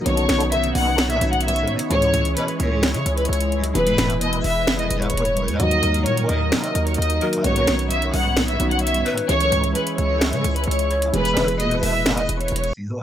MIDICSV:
0, 0, Header, 1, 7, 480
1, 0, Start_track
1, 0, Tempo, 461538
1, 61, Time_signature, 4, 2, 24, 8
1, 13243, End_track
2, 0, Start_track
2, 0, Title_t, "Violin section"
2, 0, Program_c, 0, 48
2, 60, Note_on_c, 0, 73, 115
2, 512, Note_off_c, 0, 73, 0
2, 541, Note_on_c, 0, 76, 96
2, 756, Note_off_c, 0, 76, 0
2, 781, Note_on_c, 0, 78, 87
2, 1120, Note_off_c, 0, 78, 0
2, 1142, Note_on_c, 0, 76, 86
2, 1357, Note_off_c, 0, 76, 0
2, 1381, Note_on_c, 0, 78, 83
2, 1489, Note_off_c, 0, 78, 0
2, 1502, Note_on_c, 0, 76, 96
2, 1717, Note_off_c, 0, 76, 0
2, 1982, Note_on_c, 0, 73, 127
2, 2433, Note_off_c, 0, 73, 0
2, 2462, Note_on_c, 0, 71, 86
2, 2677, Note_off_c, 0, 71, 0
2, 2702, Note_on_c, 0, 73, 86
2, 3040, Note_off_c, 0, 73, 0
2, 3061, Note_on_c, 0, 73, 85
2, 3277, Note_off_c, 0, 73, 0
2, 3301, Note_on_c, 0, 71, 82
2, 3409, Note_off_c, 0, 71, 0
2, 3421, Note_on_c, 0, 73, 81
2, 3637, Note_off_c, 0, 73, 0
2, 3902, Note_on_c, 0, 71, 115
2, 4353, Note_off_c, 0, 71, 0
2, 4382, Note_on_c, 0, 75, 91
2, 4597, Note_off_c, 0, 75, 0
2, 4622, Note_on_c, 0, 76, 94
2, 4960, Note_off_c, 0, 76, 0
2, 4982, Note_on_c, 0, 75, 76
2, 5197, Note_off_c, 0, 75, 0
2, 5222, Note_on_c, 0, 73, 91
2, 5786, Note_off_c, 0, 73, 0
2, 5821, Note_on_c, 0, 75, 112
2, 6273, Note_off_c, 0, 75, 0
2, 6301, Note_on_c, 0, 73, 93
2, 6516, Note_off_c, 0, 73, 0
2, 6542, Note_on_c, 0, 75, 80
2, 6880, Note_off_c, 0, 75, 0
2, 6901, Note_on_c, 0, 75, 78
2, 7116, Note_off_c, 0, 75, 0
2, 7141, Note_on_c, 0, 73, 86
2, 7249, Note_off_c, 0, 73, 0
2, 7262, Note_on_c, 0, 75, 95
2, 7477, Note_off_c, 0, 75, 0
2, 7741, Note_on_c, 0, 73, 110
2, 8193, Note_off_c, 0, 73, 0
2, 8222, Note_on_c, 0, 76, 95
2, 8437, Note_off_c, 0, 76, 0
2, 8461, Note_on_c, 0, 78, 83
2, 8800, Note_off_c, 0, 78, 0
2, 8822, Note_on_c, 0, 76, 85
2, 9037, Note_off_c, 0, 76, 0
2, 9062, Note_on_c, 0, 78, 83
2, 9169, Note_off_c, 0, 78, 0
2, 9182, Note_on_c, 0, 76, 98
2, 9397, Note_off_c, 0, 76, 0
2, 9662, Note_on_c, 0, 73, 127
2, 10113, Note_off_c, 0, 73, 0
2, 10141, Note_on_c, 0, 71, 87
2, 10356, Note_off_c, 0, 71, 0
2, 10381, Note_on_c, 0, 73, 90
2, 10720, Note_off_c, 0, 73, 0
2, 10742, Note_on_c, 0, 73, 85
2, 10957, Note_off_c, 0, 73, 0
2, 10981, Note_on_c, 0, 71, 82
2, 11089, Note_off_c, 0, 71, 0
2, 11101, Note_on_c, 0, 73, 82
2, 11316, Note_off_c, 0, 73, 0
2, 11582, Note_on_c, 0, 71, 118
2, 12033, Note_off_c, 0, 71, 0
2, 12062, Note_on_c, 0, 75, 94
2, 12277, Note_off_c, 0, 75, 0
2, 12302, Note_on_c, 0, 76, 93
2, 12640, Note_off_c, 0, 76, 0
2, 12661, Note_on_c, 0, 75, 76
2, 12876, Note_off_c, 0, 75, 0
2, 12901, Note_on_c, 0, 73, 85
2, 13243, Note_off_c, 0, 73, 0
2, 13243, End_track
3, 0, Start_track
3, 0, Title_t, "Pan flute"
3, 0, Program_c, 1, 75
3, 7502, Note_on_c, 1, 70, 91
3, 7730, Note_off_c, 1, 70, 0
3, 9422, Note_on_c, 1, 71, 92
3, 9650, Note_off_c, 1, 71, 0
3, 11341, Note_on_c, 1, 73, 69
3, 11569, Note_off_c, 1, 73, 0
3, 13243, End_track
4, 0, Start_track
4, 0, Title_t, "Analog synth pad"
4, 0, Program_c, 2, 89
4, 61, Note_on_c, 2, 59, 82
4, 61, Note_on_c, 2, 63, 75
4, 62, Note_on_c, 2, 73, 92
4, 1962, Note_off_c, 2, 59, 0
4, 1962, Note_off_c, 2, 63, 0
4, 1982, Note_on_c, 2, 56, 85
4, 1982, Note_on_c, 2, 64, 74
4, 3863, Note_off_c, 2, 73, 0
4, 3902, Note_on_c, 2, 71, 93
4, 5783, Note_off_c, 2, 56, 0
4, 5783, Note_off_c, 2, 64, 0
4, 5803, Note_off_c, 2, 71, 0
4, 5821, Note_on_c, 2, 54, 84
4, 5821, Note_on_c, 2, 63, 75
4, 5821, Note_on_c, 2, 70, 93
4, 7722, Note_off_c, 2, 54, 0
4, 7722, Note_off_c, 2, 70, 0
4, 7742, Note_on_c, 2, 59, 81
4, 7742, Note_on_c, 2, 73, 92
4, 9623, Note_off_c, 2, 63, 0
4, 9643, Note_off_c, 2, 59, 0
4, 9662, Note_on_c, 2, 56, 83
4, 9663, Note_on_c, 2, 64, 75
4, 11543, Note_off_c, 2, 73, 0
4, 11582, Note_on_c, 2, 71, 91
4, 13243, Note_off_c, 2, 56, 0
4, 13243, Note_off_c, 2, 64, 0
4, 13243, Note_off_c, 2, 71, 0
4, 13243, End_track
5, 0, Start_track
5, 0, Title_t, "Grand piano"
5, 0, Program_c, 3, 0
5, 0, Control_c, 3, 64, 127
5, 50, Note_on_c, 3, 51, 73
5, 58, Note_on_c, 3, 59, 67
5, 65, Note_on_c, 3, 61, 64
5, 73, Note_on_c, 3, 66, 77
5, 77, Control_c, 3, 64, 0
5, 268, Control_c, 3, 64, 127
5, 1231, Note_off_c, 3, 51, 0
5, 1236, Note_off_c, 3, 59, 0
5, 1239, Note_off_c, 3, 61, 0
5, 1243, Note_off_c, 3, 66, 0
5, 1257, Note_on_c, 3, 51, 57
5, 1261, Note_on_c, 3, 59, 48
5, 1265, Note_on_c, 3, 61, 47
5, 1269, Note_on_c, 3, 66, 60
5, 1971, Note_off_c, 3, 61, 0
5, 1972, Note_on_c, 3, 52, 71
5, 1979, Note_off_c, 3, 51, 0
5, 1979, Note_on_c, 3, 56, 65
5, 1981, Note_off_c, 3, 59, 0
5, 1985, Note_off_c, 3, 66, 0
5, 1987, Note_on_c, 3, 61, 67
5, 1995, Control_c, 3, 64, 0
5, 1995, Note_on_c, 3, 68, 79
5, 2202, Control_c, 3, 64, 127
5, 3858, Note_off_c, 3, 52, 0
5, 3862, Note_off_c, 3, 56, 0
5, 3866, Note_off_c, 3, 61, 0
5, 3870, Note_off_c, 3, 68, 0
5, 3889, Note_on_c, 3, 52, 71
5, 3897, Note_on_c, 3, 56, 60
5, 3905, Note_on_c, 3, 59, 62
5, 3913, Note_on_c, 3, 68, 77
5, 3917, Control_c, 3, 64, 0
5, 4126, Control_c, 3, 64, 127
5, 5777, Note_off_c, 3, 52, 0
5, 5781, Note_off_c, 3, 56, 0
5, 5785, Note_off_c, 3, 59, 0
5, 5789, Note_off_c, 3, 68, 0
5, 5813, Note_on_c, 3, 51, 68
5, 5821, Note_on_c, 3, 54, 69
5, 5829, Note_on_c, 3, 58, 60
5, 5836, Control_c, 3, 64, 0
5, 5837, Note_on_c, 3, 66, 73
5, 6021, Control_c, 3, 64, 127
5, 7464, Note_off_c, 3, 51, 0
5, 7468, Note_off_c, 3, 54, 0
5, 7472, Note_off_c, 3, 58, 0
5, 7476, Note_off_c, 3, 66, 0
5, 7497, Note_on_c, 3, 51, 53
5, 7501, Note_on_c, 3, 54, 48
5, 7505, Note_on_c, 3, 58, 49
5, 7509, Note_on_c, 3, 66, 65
5, 7714, Note_off_c, 3, 51, 0
5, 7730, Note_on_c, 3, 51, 74
5, 7737, Note_off_c, 3, 66, 0
5, 7738, Note_on_c, 3, 59, 65
5, 7741, Note_off_c, 3, 54, 0
5, 7743, Note_off_c, 3, 58, 0
5, 7746, Note_on_c, 3, 61, 64
5, 7753, Note_on_c, 3, 66, 77
5, 7756, Control_c, 3, 64, 0
5, 7914, Control_c, 3, 64, 127
5, 8912, Note_off_c, 3, 51, 0
5, 8916, Note_off_c, 3, 59, 0
5, 8920, Note_off_c, 3, 61, 0
5, 8923, Note_off_c, 3, 66, 0
5, 8938, Note_on_c, 3, 51, 54
5, 8942, Note_on_c, 3, 59, 48
5, 8946, Note_on_c, 3, 61, 48
5, 8950, Note_on_c, 3, 66, 61
5, 9652, Note_off_c, 3, 61, 0
5, 9652, Note_on_c, 3, 52, 69
5, 9660, Note_off_c, 3, 51, 0
5, 9660, Note_on_c, 3, 56, 67
5, 9662, Note_off_c, 3, 59, 0
5, 9666, Note_off_c, 3, 66, 0
5, 9668, Note_on_c, 3, 61, 69
5, 9674, Control_c, 3, 64, 0
5, 9675, Note_on_c, 3, 68, 79
5, 9834, Control_c, 3, 64, 127
5, 11538, Note_off_c, 3, 52, 0
5, 11542, Note_off_c, 3, 56, 0
5, 11546, Note_off_c, 3, 61, 0
5, 11550, Note_off_c, 3, 68, 0
5, 11569, Note_on_c, 3, 52, 69
5, 11577, Note_on_c, 3, 56, 62
5, 11584, Note_on_c, 3, 59, 62
5, 11592, Note_on_c, 3, 68, 74
5, 11597, Control_c, 3, 64, 0
5, 11780, Control_c, 3, 64, 127
5, 13243, Note_off_c, 3, 52, 0
5, 13243, Note_off_c, 3, 56, 0
5, 13243, Note_off_c, 3, 59, 0
5, 13243, Note_off_c, 3, 68, 0
5, 13243, End_track
6, 0, Start_track
6, 0, Title_t, "808-style bass"
6, 0, Program_c, 4, 38
6, 61, Note_on_c, 4, 35, 114
6, 292, Note_off_c, 4, 35, 0
6, 301, Note_on_c, 4, 35, 103
6, 762, Note_off_c, 4, 35, 0
6, 781, Note_on_c, 4, 35, 106
6, 1242, Note_off_c, 4, 35, 0
6, 1261, Note_on_c, 4, 35, 104
6, 1722, Note_off_c, 4, 35, 0
6, 1982, Note_on_c, 4, 37, 108
6, 2212, Note_off_c, 4, 37, 0
6, 2222, Note_on_c, 4, 37, 109
6, 2452, Note_off_c, 4, 37, 0
6, 2702, Note_on_c, 4, 37, 109
6, 3062, Note_on_c, 4, 49, 99
6, 3078, Note_off_c, 4, 37, 0
6, 3176, Note_off_c, 4, 49, 0
6, 3182, Note_on_c, 4, 37, 106
6, 3412, Note_off_c, 4, 37, 0
6, 3421, Note_on_c, 4, 37, 106
6, 3882, Note_off_c, 4, 37, 0
6, 3901, Note_on_c, 4, 28, 114
6, 4132, Note_off_c, 4, 28, 0
6, 4142, Note_on_c, 4, 28, 106
6, 4602, Note_off_c, 4, 28, 0
6, 4622, Note_on_c, 4, 28, 108
6, 4862, Note_on_c, 4, 30, 104
6, 4878, Note_off_c, 4, 28, 0
6, 4982, Note_on_c, 4, 28, 98
6, 4997, Note_off_c, 4, 30, 0
6, 5096, Note_off_c, 4, 28, 0
6, 5102, Note_on_c, 4, 28, 105
6, 5332, Note_off_c, 4, 28, 0
6, 5341, Note_on_c, 4, 28, 111
6, 5702, Note_on_c, 4, 40, 101
6, 5717, Note_off_c, 4, 28, 0
6, 5816, Note_off_c, 4, 40, 0
6, 5822, Note_on_c, 4, 39, 113
6, 6052, Note_off_c, 4, 39, 0
6, 6062, Note_on_c, 4, 39, 108
6, 6302, Note_on_c, 4, 46, 104
6, 6317, Note_off_c, 4, 39, 0
6, 6530, Note_off_c, 4, 46, 0
6, 6542, Note_on_c, 4, 39, 104
6, 6772, Note_off_c, 4, 39, 0
6, 7021, Note_on_c, 4, 39, 103
6, 7252, Note_off_c, 4, 39, 0
6, 7262, Note_on_c, 4, 39, 113
6, 7492, Note_off_c, 4, 39, 0
6, 7741, Note_on_c, 4, 35, 116
6, 7972, Note_off_c, 4, 35, 0
6, 7982, Note_on_c, 4, 35, 107
6, 8442, Note_off_c, 4, 35, 0
6, 8462, Note_on_c, 4, 35, 109
6, 8922, Note_off_c, 4, 35, 0
6, 8942, Note_on_c, 4, 35, 107
6, 9402, Note_off_c, 4, 35, 0
6, 9661, Note_on_c, 4, 37, 113
6, 9892, Note_off_c, 4, 37, 0
6, 9901, Note_on_c, 4, 37, 107
6, 10132, Note_off_c, 4, 37, 0
6, 10382, Note_on_c, 4, 37, 109
6, 10742, Note_on_c, 4, 49, 100
6, 10757, Note_off_c, 4, 37, 0
6, 10856, Note_off_c, 4, 49, 0
6, 10862, Note_on_c, 4, 37, 104
6, 11092, Note_off_c, 4, 37, 0
6, 11102, Note_on_c, 4, 37, 113
6, 11562, Note_off_c, 4, 37, 0
6, 11581, Note_on_c, 4, 28, 108
6, 11812, Note_off_c, 4, 28, 0
6, 11821, Note_on_c, 4, 28, 107
6, 12282, Note_off_c, 4, 28, 0
6, 12301, Note_on_c, 4, 28, 107
6, 12541, Note_on_c, 4, 30, 104
6, 12557, Note_off_c, 4, 28, 0
6, 12662, Note_on_c, 4, 28, 101
6, 12677, Note_off_c, 4, 30, 0
6, 12776, Note_off_c, 4, 28, 0
6, 12781, Note_on_c, 4, 28, 105
6, 13012, Note_off_c, 4, 28, 0
6, 13022, Note_on_c, 4, 28, 109
6, 13243, Note_off_c, 4, 28, 0
6, 13243, End_track
7, 0, Start_track
7, 0, Title_t, "Drums"
7, 61, Note_on_c, 9, 42, 74
7, 165, Note_off_c, 9, 42, 0
7, 181, Note_on_c, 9, 42, 63
7, 285, Note_off_c, 9, 42, 0
7, 301, Note_on_c, 9, 38, 94
7, 301, Note_on_c, 9, 42, 80
7, 308, Note_on_c, 9, 26, 78
7, 405, Note_off_c, 9, 38, 0
7, 405, Note_off_c, 9, 42, 0
7, 412, Note_off_c, 9, 26, 0
7, 421, Note_on_c, 9, 42, 65
7, 525, Note_off_c, 9, 42, 0
7, 541, Note_on_c, 9, 42, 80
7, 645, Note_off_c, 9, 42, 0
7, 661, Note_on_c, 9, 42, 57
7, 765, Note_off_c, 9, 42, 0
7, 781, Note_on_c, 9, 46, 75
7, 885, Note_off_c, 9, 46, 0
7, 1021, Note_on_c, 9, 38, 120
7, 1021, Note_on_c, 9, 42, 76
7, 1027, Note_on_c, 9, 26, 99
7, 1125, Note_off_c, 9, 38, 0
7, 1125, Note_off_c, 9, 42, 0
7, 1131, Note_off_c, 9, 26, 0
7, 1142, Note_on_c, 9, 42, 49
7, 1246, Note_off_c, 9, 42, 0
7, 1262, Note_on_c, 9, 42, 81
7, 1366, Note_off_c, 9, 42, 0
7, 1382, Note_on_c, 9, 42, 50
7, 1462, Note_off_c, 9, 42, 0
7, 1462, Note_on_c, 9, 42, 69
7, 1542, Note_off_c, 9, 42, 0
7, 1542, Note_on_c, 9, 42, 87
7, 1622, Note_off_c, 9, 42, 0
7, 1622, Note_on_c, 9, 42, 57
7, 1726, Note_off_c, 9, 42, 0
7, 1742, Note_on_c, 9, 42, 46
7, 1846, Note_off_c, 9, 42, 0
7, 1862, Note_on_c, 9, 42, 75
7, 1966, Note_off_c, 9, 42, 0
7, 1982, Note_on_c, 9, 42, 79
7, 2086, Note_off_c, 9, 42, 0
7, 2102, Note_on_c, 9, 42, 64
7, 2206, Note_off_c, 9, 42, 0
7, 2222, Note_on_c, 9, 42, 80
7, 2326, Note_off_c, 9, 42, 0
7, 2342, Note_on_c, 9, 42, 63
7, 2446, Note_off_c, 9, 42, 0
7, 2462, Note_on_c, 9, 42, 79
7, 2566, Note_off_c, 9, 42, 0
7, 2582, Note_on_c, 9, 42, 57
7, 2686, Note_off_c, 9, 42, 0
7, 2702, Note_on_c, 9, 42, 54
7, 2806, Note_off_c, 9, 42, 0
7, 2942, Note_on_c, 9, 38, 122
7, 2942, Note_on_c, 9, 42, 77
7, 2948, Note_on_c, 9, 26, 99
7, 3046, Note_off_c, 9, 38, 0
7, 3046, Note_off_c, 9, 42, 0
7, 3052, Note_off_c, 9, 26, 0
7, 3062, Note_on_c, 9, 42, 49
7, 3166, Note_off_c, 9, 42, 0
7, 3182, Note_on_c, 9, 42, 82
7, 3286, Note_off_c, 9, 42, 0
7, 3302, Note_on_c, 9, 42, 50
7, 3381, Note_off_c, 9, 42, 0
7, 3381, Note_on_c, 9, 42, 64
7, 3461, Note_off_c, 9, 42, 0
7, 3461, Note_on_c, 9, 42, 84
7, 3541, Note_off_c, 9, 42, 0
7, 3541, Note_on_c, 9, 42, 58
7, 3645, Note_off_c, 9, 42, 0
7, 3662, Note_on_c, 9, 42, 46
7, 3766, Note_off_c, 9, 42, 0
7, 3781, Note_on_c, 9, 42, 77
7, 3885, Note_off_c, 9, 42, 0
7, 3901, Note_on_c, 9, 42, 77
7, 4005, Note_off_c, 9, 42, 0
7, 4021, Note_on_c, 9, 42, 66
7, 4125, Note_off_c, 9, 42, 0
7, 4141, Note_on_c, 9, 42, 85
7, 4142, Note_on_c, 9, 38, 98
7, 4148, Note_on_c, 9, 26, 77
7, 4245, Note_off_c, 9, 42, 0
7, 4246, Note_off_c, 9, 38, 0
7, 4252, Note_off_c, 9, 26, 0
7, 4262, Note_on_c, 9, 42, 61
7, 4366, Note_off_c, 9, 42, 0
7, 4381, Note_on_c, 9, 42, 82
7, 4485, Note_off_c, 9, 42, 0
7, 4501, Note_on_c, 9, 42, 56
7, 4605, Note_off_c, 9, 42, 0
7, 4621, Note_on_c, 9, 46, 73
7, 4725, Note_off_c, 9, 46, 0
7, 4861, Note_on_c, 9, 38, 123
7, 4861, Note_on_c, 9, 42, 72
7, 4867, Note_on_c, 9, 26, 101
7, 4965, Note_off_c, 9, 38, 0
7, 4965, Note_off_c, 9, 42, 0
7, 4971, Note_off_c, 9, 26, 0
7, 4981, Note_on_c, 9, 42, 49
7, 5085, Note_off_c, 9, 42, 0
7, 5101, Note_on_c, 9, 42, 83
7, 5205, Note_off_c, 9, 42, 0
7, 5221, Note_on_c, 9, 42, 49
7, 5301, Note_off_c, 9, 42, 0
7, 5301, Note_on_c, 9, 42, 66
7, 5381, Note_off_c, 9, 42, 0
7, 5381, Note_on_c, 9, 42, 87
7, 5461, Note_off_c, 9, 42, 0
7, 5461, Note_on_c, 9, 42, 59
7, 5565, Note_off_c, 9, 42, 0
7, 5581, Note_on_c, 9, 42, 60
7, 5685, Note_off_c, 9, 42, 0
7, 5701, Note_on_c, 9, 42, 61
7, 5805, Note_off_c, 9, 42, 0
7, 5821, Note_on_c, 9, 42, 77
7, 5925, Note_off_c, 9, 42, 0
7, 5941, Note_on_c, 9, 42, 65
7, 6045, Note_off_c, 9, 42, 0
7, 6061, Note_on_c, 9, 42, 84
7, 6165, Note_off_c, 9, 42, 0
7, 6181, Note_on_c, 9, 42, 63
7, 6285, Note_off_c, 9, 42, 0
7, 6301, Note_on_c, 9, 42, 77
7, 6405, Note_off_c, 9, 42, 0
7, 6421, Note_on_c, 9, 42, 57
7, 6525, Note_off_c, 9, 42, 0
7, 6541, Note_on_c, 9, 42, 55
7, 6645, Note_off_c, 9, 42, 0
7, 6780, Note_on_c, 9, 38, 122
7, 6781, Note_on_c, 9, 42, 73
7, 6787, Note_on_c, 9, 26, 103
7, 6884, Note_off_c, 9, 38, 0
7, 6885, Note_off_c, 9, 42, 0
7, 6891, Note_off_c, 9, 26, 0
7, 6902, Note_on_c, 9, 42, 50
7, 7006, Note_off_c, 9, 42, 0
7, 7021, Note_on_c, 9, 42, 84
7, 7125, Note_off_c, 9, 42, 0
7, 7141, Note_on_c, 9, 42, 49
7, 7221, Note_off_c, 9, 42, 0
7, 7221, Note_on_c, 9, 42, 64
7, 7301, Note_off_c, 9, 42, 0
7, 7301, Note_on_c, 9, 42, 89
7, 7382, Note_off_c, 9, 42, 0
7, 7382, Note_on_c, 9, 42, 57
7, 7486, Note_off_c, 9, 42, 0
7, 7501, Note_on_c, 9, 42, 44
7, 7605, Note_off_c, 9, 42, 0
7, 7622, Note_on_c, 9, 42, 73
7, 7726, Note_off_c, 9, 42, 0
7, 7741, Note_on_c, 9, 42, 80
7, 7845, Note_off_c, 9, 42, 0
7, 7862, Note_on_c, 9, 42, 65
7, 7966, Note_off_c, 9, 42, 0
7, 7981, Note_on_c, 9, 38, 95
7, 7981, Note_on_c, 9, 42, 80
7, 7988, Note_on_c, 9, 26, 75
7, 8085, Note_off_c, 9, 38, 0
7, 8085, Note_off_c, 9, 42, 0
7, 8092, Note_off_c, 9, 26, 0
7, 8102, Note_on_c, 9, 42, 61
7, 8206, Note_off_c, 9, 42, 0
7, 8222, Note_on_c, 9, 42, 77
7, 8326, Note_off_c, 9, 42, 0
7, 8342, Note_on_c, 9, 42, 57
7, 8446, Note_off_c, 9, 42, 0
7, 8462, Note_on_c, 9, 46, 76
7, 8566, Note_off_c, 9, 46, 0
7, 8701, Note_on_c, 9, 38, 122
7, 8701, Note_on_c, 9, 42, 74
7, 8707, Note_on_c, 9, 26, 96
7, 8805, Note_off_c, 9, 38, 0
7, 8805, Note_off_c, 9, 42, 0
7, 8811, Note_off_c, 9, 26, 0
7, 8822, Note_on_c, 9, 42, 49
7, 8926, Note_off_c, 9, 42, 0
7, 8942, Note_on_c, 9, 42, 83
7, 9046, Note_off_c, 9, 42, 0
7, 9062, Note_on_c, 9, 42, 50
7, 9142, Note_off_c, 9, 42, 0
7, 9142, Note_on_c, 9, 42, 66
7, 9222, Note_off_c, 9, 42, 0
7, 9222, Note_on_c, 9, 42, 85
7, 9302, Note_off_c, 9, 42, 0
7, 9302, Note_on_c, 9, 42, 58
7, 9406, Note_off_c, 9, 42, 0
7, 9422, Note_on_c, 9, 42, 44
7, 9526, Note_off_c, 9, 42, 0
7, 9542, Note_on_c, 9, 42, 76
7, 9646, Note_off_c, 9, 42, 0
7, 9662, Note_on_c, 9, 42, 77
7, 9766, Note_off_c, 9, 42, 0
7, 9782, Note_on_c, 9, 42, 64
7, 9886, Note_off_c, 9, 42, 0
7, 9902, Note_on_c, 9, 42, 82
7, 10006, Note_off_c, 9, 42, 0
7, 10022, Note_on_c, 9, 42, 61
7, 10126, Note_off_c, 9, 42, 0
7, 10142, Note_on_c, 9, 42, 78
7, 10246, Note_off_c, 9, 42, 0
7, 10262, Note_on_c, 9, 42, 58
7, 10366, Note_off_c, 9, 42, 0
7, 10382, Note_on_c, 9, 42, 55
7, 10486, Note_off_c, 9, 42, 0
7, 10621, Note_on_c, 9, 38, 125
7, 10622, Note_on_c, 9, 42, 76
7, 10628, Note_on_c, 9, 26, 102
7, 10725, Note_off_c, 9, 38, 0
7, 10726, Note_off_c, 9, 42, 0
7, 10732, Note_off_c, 9, 26, 0
7, 10742, Note_on_c, 9, 42, 47
7, 10846, Note_off_c, 9, 42, 0
7, 10862, Note_on_c, 9, 42, 82
7, 10966, Note_off_c, 9, 42, 0
7, 10982, Note_on_c, 9, 42, 49
7, 11062, Note_off_c, 9, 42, 0
7, 11062, Note_on_c, 9, 42, 66
7, 11142, Note_off_c, 9, 42, 0
7, 11142, Note_on_c, 9, 42, 83
7, 11222, Note_off_c, 9, 42, 0
7, 11222, Note_on_c, 9, 42, 57
7, 11326, Note_off_c, 9, 42, 0
7, 11342, Note_on_c, 9, 42, 46
7, 11446, Note_off_c, 9, 42, 0
7, 11462, Note_on_c, 9, 42, 75
7, 11566, Note_off_c, 9, 42, 0
7, 11582, Note_on_c, 9, 42, 78
7, 11686, Note_off_c, 9, 42, 0
7, 11702, Note_on_c, 9, 42, 65
7, 11806, Note_off_c, 9, 42, 0
7, 11822, Note_on_c, 9, 38, 97
7, 11822, Note_on_c, 9, 42, 80
7, 11828, Note_on_c, 9, 26, 75
7, 11926, Note_off_c, 9, 38, 0
7, 11926, Note_off_c, 9, 42, 0
7, 11932, Note_off_c, 9, 26, 0
7, 11941, Note_on_c, 9, 42, 62
7, 12046, Note_off_c, 9, 42, 0
7, 12062, Note_on_c, 9, 42, 76
7, 12166, Note_off_c, 9, 42, 0
7, 12182, Note_on_c, 9, 42, 55
7, 12286, Note_off_c, 9, 42, 0
7, 12302, Note_on_c, 9, 46, 77
7, 12406, Note_off_c, 9, 46, 0
7, 12540, Note_on_c, 9, 38, 124
7, 12541, Note_on_c, 9, 42, 75
7, 12547, Note_on_c, 9, 26, 100
7, 12644, Note_off_c, 9, 38, 0
7, 12645, Note_off_c, 9, 42, 0
7, 12651, Note_off_c, 9, 26, 0
7, 12661, Note_on_c, 9, 42, 50
7, 12765, Note_off_c, 9, 42, 0
7, 12782, Note_on_c, 9, 42, 83
7, 12886, Note_off_c, 9, 42, 0
7, 12902, Note_on_c, 9, 42, 49
7, 12982, Note_off_c, 9, 42, 0
7, 12982, Note_on_c, 9, 42, 64
7, 13061, Note_off_c, 9, 42, 0
7, 13061, Note_on_c, 9, 42, 84
7, 13141, Note_off_c, 9, 42, 0
7, 13141, Note_on_c, 9, 42, 56
7, 13243, Note_off_c, 9, 42, 0
7, 13243, End_track
0, 0, End_of_file